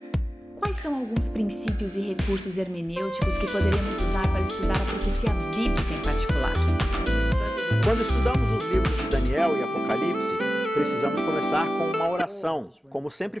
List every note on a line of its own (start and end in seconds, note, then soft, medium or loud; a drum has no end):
0.00 1.12 A3 medium
0.00 1.12 C4 medium
0.00 1.13 D4 medium
0.00 1.13 F4 medium
0.14 kick loud
0.65 finger snap loud
0.65 kick loud
0.78 finger snap medium
1.16 2.17 A3 medium
1.16 2.17 C4 medium
1.16 2.17 D4 medium
1.16 2.17 F4 medium
1.16 kick loud
1.68 finger snap loud
1.68 kick loud
2.19 kick loud
2.19 snare medium
2.96 3.20 C5 loud
3.21 3.42 E1 loud
3.21 3.46 G3 medium
3.21 3.46 B3 medium
3.21 3.46 D4 medium
3.21 3.46 E4 medium
3.21 3.49 D5 loud
3.21 kick loud
3.21 closed hi-hat medium
3.21 crash loud
3.21 shaker medium
3.34 shaker medium
3.47 3.74 B4 loud
3.47 open hi-hat medium
3.47 shaker soft
3.60 3.80 E2 loud
3.60 3.76 G3 medium
3.60 3.76 B3 medium
3.60 3.76 D4 medium
3.60 3.76 E4 medium
3.60 shaker medium
3.73 4.00 A4 loud
3.73 kick loud
3.73 snare medium
3.73 clap loud
3.73 closed hi-hat medium
3.73 shaker medium
3.85 4.10 G3 medium
3.85 4.10 B3 medium
3.85 4.10 D4 medium
3.85 4.10 E4 medium
3.85 shaker medium
3.98 4.19 E1 loud
3.98 4.51 G4 medium
3.98 open hi-hat medium
3.98 shaker medium
4.11 shaker medium
4.24 4.44 E2 loud
4.24 4.48 G3 medium
4.24 4.48 B3 medium
4.24 4.48 D4 medium
4.24 4.48 E4 medium
4.24 kick loud
4.24 closed hi-hat medium
4.24 shaker medium
4.37 shaker medium
4.50 5.01 A4 medium
4.50 open hi-hat medium
4.50 shaker medium
4.62 4.73 E1 loud
4.62 4.78 G3 medium
4.62 4.79 B3 medium
4.62 4.79 D4 medium
4.62 4.79 E4 medium
4.62 shaker medium
4.75 kick loud
4.75 snare medium
4.75 clap loud
4.75 closed hi-hat medium
4.75 shaker medium
4.87 5.12 G3 medium
4.87 5.12 B3 medium
4.87 5.12 D4 medium
4.87 5.12 G4 medium
4.87 clap medium
4.87 shaker medium
5.01 5.21 D1 medium
5.01 open hi-hat medium
5.01 shaker medium
5.14 shaker medium
5.26 5.37 E1 loud
5.26 5.51 G3 medium
5.26 5.51 B3 medium
5.26 5.51 D4 medium
5.26 5.51 E4 medium
5.26 6.06 G4 loud
5.26 kick loud
5.26 closed hi-hat medium
5.26 shaker medium
5.40 shaker medium
5.53 open hi-hat medium
5.53 shaker soft
5.65 5.85 D1 medium
5.65 5.81 G3 medium
5.65 5.81 B3 medium
5.65 5.81 D4 medium
5.65 5.81 E4 medium
5.65 shaker medium
5.78 kick loud
5.78 snare medium
5.78 clap loud
5.78 closed hi-hat medium
5.78 shaker medium
5.90 6.15 G3 medium
5.90 6.15 B3 medium
5.90 6.15 D4 medium
5.90 6.15 E4 medium
5.90 shaker medium
6.03 6.24 E1 loud
6.03 6.31 A4 medium
6.03 open hi-hat medium
6.03 shaker medium
6.16 shaker medium
6.29 6.53 G3 medium
6.29 6.53 B3 medium
6.29 6.53 D4 medium
6.29 6.53 E4 medium
6.29 6.57 B4 loud
6.29 kick loud
6.29 closed hi-hat medium
6.29 shaker medium
6.42 6.52 E1 loud
6.42 shaker medium
6.55 6.75 E2 loud
6.55 7.06 G4 loud
6.55 open hi-hat medium
6.55 shaker medium
6.67 6.84 G3 medium
6.67 6.84 B3 medium
6.67 6.84 D4 medium
6.67 6.84 E4 medium
6.67 shaker medium
6.80 7.01 E1 loud
6.80 kick loud
6.80 snare medium
6.80 clap loud
6.80 closed hi-hat loud
6.80 shaker loud
6.93 7.05 G3 medium
6.93 7.06 B3 medium
6.93 7.06 D4 medium
6.93 7.05 E4 medium
6.93 clap medium
6.93 shaker medium
7.06 7.47 A1 loud
7.06 7.57 G3 medium
7.06 7.57 A3 medium
7.06 7.58 C4 medium
7.06 7.58 E4 medium
7.06 7.34 B4 loud
7.06 open hi-hat medium
7.06 shaker medium
7.19 shaker medium
7.32 7.59 C5 loud
7.32 kick loud
7.32 closed hi-hat medium
7.32 shaker medium
7.45 shaker medium
7.58 7.85 B4 loud
7.58 open hi-hat medium
7.58 shaker soft
7.70 7.90 A2 loud
7.70 7.86 G3 medium
7.70 7.86 A3 medium
7.70 7.86 C4 medium
7.70 7.86 E4 medium
7.70 shaker medium
7.83 8.10 A4 loud
7.83 kick loud
7.83 snare medium
7.83 clap loud
7.83 closed hi-hat medium
7.83 shaker medium
7.96 8.20 G3 medium
7.96 8.20 A3 medium
7.96 8.20 C4 medium
7.96 8.20 E4 medium
7.96 shaker medium
8.09 8.29 C2 medium
8.09 8.62 G4 loud
8.09 open hi-hat medium
8.09 shaker medium
8.22 shaker medium
8.34 8.55 A2 loud
8.34 8.58 G3 medium
8.34 8.59 A3 medium
8.34 8.59 C4 medium
8.34 8.59 E4 medium
8.34 kick loud
8.34 closed hi-hat medium
8.34 shaker medium
8.48 shaker medium
8.60 9.12 A4 medium
8.60 open hi-hat medium
8.60 shaker medium
8.73 8.83 A1 medium
8.73 8.89 G3 medium
8.73 8.89 A3 medium
8.73 8.89 C4 medium
8.73 8.89 E4 medium
8.73 shaker medium
8.86 kick loud
8.86 snare medium
8.86 clap loud
8.86 closed hi-hat medium
8.86 shaker medium
8.98 9.23 G3 medium
8.98 9.23 A3 medium
8.98 9.23 C4 medium
8.98 9.23 E4 medium
8.98 clap medium
8.98 shaker medium
9.11 9.32 G1 medium
9.11 open hi-hat medium
9.11 shaker medium
9.24 shaker medium
9.37 9.61 G3 medium
9.37 9.61 A3 medium
9.37 9.61 C4 medium
9.37 9.61 E4 medium
9.37 9.85 G4 loud
9.75 9.92 G3 medium
9.75 9.92 A3 medium
9.75 9.92 C4 medium
9.75 9.92 E4 medium
9.89 10.16 G4 loud
10.01 10.25 G3 medium
10.01 10.25 A3 medium
10.01 10.25 C4 medium
10.01 10.25 E4 medium
10.14 10.41 A4 loud
10.40 10.64 G3 medium
10.40 10.64 A3 medium
10.40 10.64 C4 medium
10.40 10.64 G4 medium
10.40 10.67 B4 loud
10.65 11.17 A4 loud
10.78 10.94 G3 medium
10.78 10.94 A3 medium
10.78 10.94 C4 medium
10.78 10.94 D4 medium
11.04 11.15 G3 medium
11.04 11.17 A3 medium
11.04 11.17 C4 medium
11.04 11.16 D4 medium
11.16 11.37 G3 medium
11.16 11.37 B3 medium
11.16 11.37 D4 medium
11.16 11.37 E4 loud
11.16 11.90 G4 loud
11.42 11.90 G3 medium
11.42 11.91 B3 medium
11.42 11.91 D4 medium
11.42 11.91 E4 medium
11.42 11.91 G4 medium
11.94 12.05 A4 loud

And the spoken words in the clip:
Quais são alguns princípios e recursos hermenêuticos que poderíamos usar para estudar a profecia bíblica em particular? Quando estudamos os livros de Daniel e Apocalipse, precisamos começar com uma oração, como sempre